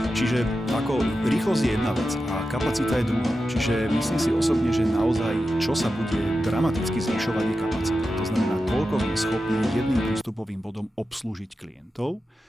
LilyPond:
<<
  \new Staff \with { instrumentName = "Overdriven electric guitar" } { \clef bass \time 4/4 \key e \mixolydian \tempo 4 = 94 <a, a>4 <cis cis'>8 <a, a>4 <b, b>8 <d d'>4 | <a, a>8 <b, b>4 <cis cis'>8 <d d'>8 <e e'>4. | <e, e>4 <gis, gis>8 <e, e>4 <fis, fis>8 <a, a>4 | <e, e>8 <fis, fis>4 <gis, gis>8 <a, a>4 <cis cis'>8 <a, a>8 | }
  \new Staff \with { instrumentName = "Picked electric bass" } { \clef bass \time 4/4 \key e \mixolydian a,,4 cis,8 a,,4 b,,8 d,4 | a,,8 b,,4 cis,8 d,8 e,4. | e,,4 gis,,8 e,,4 fis,,8 a,,4 | e,,8 fis,,4 gis,,8 a,,4 cis,8 a,,8 | }
  \new DrumStaff \with { instrumentName = "Drums" } \drummode { \time 4/4 <bd cymr>8 cymr8 <cymr sn>8 <bd cymr>8 cymr8 <bd cymr>16 sn16 <cymr sn>8 cymr8 | <bd cymr>8 <bd cymr>8 <cymr sn>8 <bd cymr sn>8 sn16 sn8 toml16 sn8 sn16 bd16 | <bd cymr>8 cymr8 <cymr sn>8 <bd cymr>8 cymr8 <bd cymr>8 <cymr sn>8 cymr8 | <bd cymr>8 <bd cymr>8 <cymr sn>8 <bd cymr>8 <bd cymr>8 cymr16 sn16 <cymr sn>8 <bd cymr>8 | }
>>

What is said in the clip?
Čiže ako rýchlosť je jedna vec a kapacita je druhá. Čiže myslím si osobne, že naozaj čo sa bude dramaticky zvyšovať zvyšovať je kapacita. To znamená, koľko sme schopní jedným prístupovým bodom obslúžiť klientov,